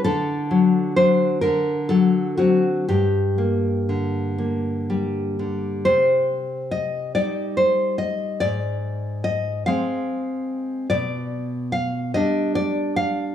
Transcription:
\new Staff \with { instrumentName = "Nylon-string guitar" } { \time 6/8 \key g \minor \tempo 4. = 47 << { a'4 c''8 bes'8 a'8 fis'8 | g'2~ g'8 r8 | \key c \minor c''4 ees''8 d''8 c''8 ees''8 | d''4 ees''8 f''4. |
d''4 f''8 ees''8 d''8 f''8 | } \\ { d8 fis8 <fis d'>8 d8 fis8 <fis c'>8 | g,8 bes8 d8 bes8 g8 d8 | c4. <g ees'>4. | aes,4. <aes c'>4. |
b,4. <g d'>4. | } >> }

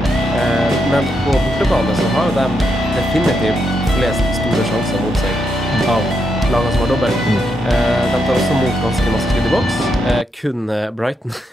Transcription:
<<
  \new Staff \with { instrumentName = "Lead electric guitar" } { \time 4/4 \key b \minor \tempo 4 = 94 e''4. fis''8 e''8 d''4 r8 | e''4. fis''8 e''4 d''8. r16 | d''4. e''8 d''4 b'8. r16 | e''4. fis''8 d''4. r8 | }
  \new Staff \with { instrumentName = "Distorted electric guitar" } { \clef bass \time 4/4 \key b \minor <b,, fis, b,>1 | <b,, fis, b,>1 | <b,, fis, b,>1 | <b,, fis, b,>1 | }
  \new Staff \with { instrumentName = "Picked electric bass" } { \clef bass \time 4/4 \key b \minor b,,,4 fis,,4 d,,4 a,,4 | b,,,4 fis,,4 d,,4 a,,4 | b,,,4 fis,,4 d,,4 a,,4 | b,,,4 fis,,4 d,,4 a,,4 | }
  \new DrumStaff \with { instrumentName = "Drums" } \drummode { \time 4/4 <hho bd>8 hho8 <hho sn>8 hho8 <hho bd>16 sn16 <hho bd>8 <hho sn>8 hho8 | <hho bd>8 hho8 <hho sn>8 hho8 <hho bd>8 <hho bd>8 <hho sn>16 sn16 hho8 | <hho bd>8 hho8 <hho sn>8 hho8 <hho bd>8 <hho bd>8 <hho sn>8 hho8 | <hho bd>8 hho8 <hho sn>8 hho8 <hho bd>16 sn16 <hho bd>8 tommh16 sn16 bd16 bd16 | }
>>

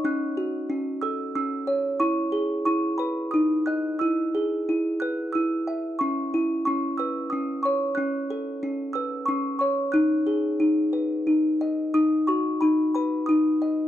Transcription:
\new Staff \with { instrumentName = "Music box" } { \time 3/4 \key b \mixolydian \tempo 4 = 91 << { fis'''4 r8 e'''8 e'''4 | cis'''4 cis'''8 b''8 dis'''8 fis'''8 | e'''4. fis'''8 e'''4 | cis'''4 cis'''8 e'''8 dis'''8 cis'''8 |
fis'''4. e'''8 cis'''8 cis'''8 | fis'''2 r4 | dis'''8 cis'''8 b''8 b''8 dis'''4 | } \\ { cis'8 fis'8 cis'8 a'8 cis'8 cis''8 | e'8 gis'8 e'8 b'8 dis'8 dis''8 | e'8 gis'8 e'8 b'8 e'8 e''8 | cis'8 e'8 cis'8 b'8 cis'8 cis''8 |
cis'8 a'8 cis'8 b'8 cis'8 cis''8 | dis'8 gis'8 dis'8 b'8 dis'8 dis''8 | dis'8 fis'8 dis'8 b'8 dis'8 dis''8 | } >> }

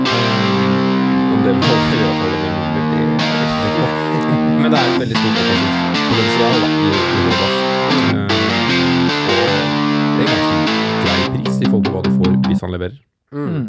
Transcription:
\new Staff \with { instrumentName = "Overdriven electric guitar" } { \clef bass \time 4/4 \key f \mixolydian \tempo 4 = 153 <c g c'>1 | <ees bes ees'>1 | <ees bes ees'>1 | <f, c f>8 <f, c>8 <a, e a>8 <bes, f bes>8 <f, c f>4 <d a d'>8 <bes, f bes>8~ |
<bes, f bes>8 <ees bes ees'>4 <f, c f>4 <c g c'>4. | <f, c f>8 <f, c>8 <a, e a>8 <bes, f bes>8 <f, c f>4 <d a d'>8 <bes, f bes>8 | <d a d'>2 <ees bes ees'>4 <a, e a>4 | <c g c'>8 <c g>8 <c g>8 <c g>8 <c g>8 <c g>8 <c g>8 <c g>8 | }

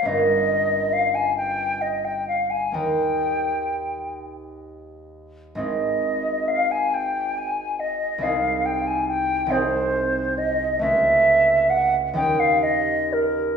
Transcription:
<<
  \new Staff \with { instrumentName = "Flute" } { \time 6/8 \key aes \major \tempo 4. = 45 ees''4 f''16 aes''16 g''8 ees''16 g''16 f''16 aes''16 | g''4. r4. | ees''4 f''16 aes''16 g''8 aes''8 ees''8 | f''8 g''16 aes''16 g''8 c''4 ees''8 |
e''4 ges''8 g''16 f''16 ees''8 bes'8 | }
  \new Staff \with { instrumentName = "Harp" } { \time 6/8 \key aes \major <g,, bes des' bes'>2. | <ees, bes ees' bes'>2. | <aes,, c' ees' aes'>2. | <c, c' ees' aes'>4. <c, c' ees' aes'>4. |
<cis, a cis' a'>4. <ees, bes des' g'>4. | }
>>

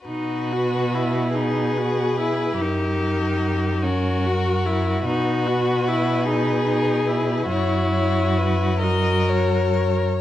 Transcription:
<<
  \new Staff \with { instrumentName = "Violin" } { \time 6/8 \key b \major \tempo 4. = 48 b'4. b'4. | ais'4. ais'4. | b'2. | cis''8 cis''8 b'8 dis''8 cis''4 | }
  \new Staff \with { instrumentName = "Violin" } { \time 6/8 \key b \major fis'4. gis'4. | g'4. fis'4. | fis'4. gis'4. | fis'4. ais'4~ ais'16 r16 | }
  \new Staff \with { instrumentName = "Viola" } { \time 6/8 \key b \major dis'8 fis'8 e'8 dis'8 fis'8 e'8 | dis'4. cis'8 fis'8 e'8 | dis'8 fis'8 e'8 dis'8 dis'8 e'8~ | e'4. fis'4~ fis'16 r16 | }
  \new Staff \with { instrumentName = "Cello" } { \clef bass \time 6/8 \key b \major b,2. | fis,2. | b,2. | fis,2~ fis,8. r16 | }
>>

